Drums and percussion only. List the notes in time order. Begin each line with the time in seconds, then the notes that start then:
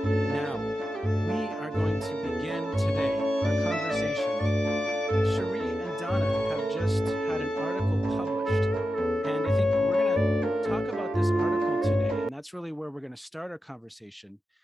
0.03 darbuka dum
0.30 darbuka tek
0.54 darbuka tek
0.82 darbuka tek
1.03 darbuka dum
1.17 darbuka tek
1.30 darbuka tek
1.52 darbuka tek
1.63 darbuka tek
1.74 darbuka dum
2.02 darbuka tek
2.24 darbuka tek
2.38 darbuka tek
2.51 darbuka tek
2.73 darbuka dum
2.86 darbuka tek
2.98 darbuka tek
3.20 darbuka tek
3.41 darbuka dum
3.69 darbuka tek
3.91 darbuka tek
4.19 darbuka tek
4.41 darbuka dum
4.55 darbuka tek
4.67 darbuka tek
4.88 darbuka tek
5.11 darbuka dum
5.38 darbuka tek
5.60 darbuka tek
5.74 darbuka tek
5.87 darbuka tek
6.10 darbuka dum
6.22 darbuka tek
6.36 darbuka tek
6.58 darbuka tek
6.80 darbuka dum
7.07 darbuka tek
7.30 darbuka tek
7.45 darbuka tek
7.57 darbuka tek
7.69 darbuka tek
7.79 darbuka dum
8.05 darbuka tek
8.17 darbuka tek
8.27 darbuka tek
8.39 darbuka tek
8.49 darbuka dum
8.77 darbuka tek
8.98 darbuka tek
9.12 darbuka tek
9.25 darbuka tek
9.47 darbuka dum
9.60 darbuka tek
9.73 darbuka tek
9.95 darbuka tek
10.16 darbuka dum
10.43 darbuka tek
10.65 darbuka tek
10.79 darbuka tek
10.93 darbuka tek
11.14 darbuka dum
11.27 darbuka tek
11.39 darbuka tek
11.62 darbuka tek
11.84 darbuka dum
12.10 darbuka tek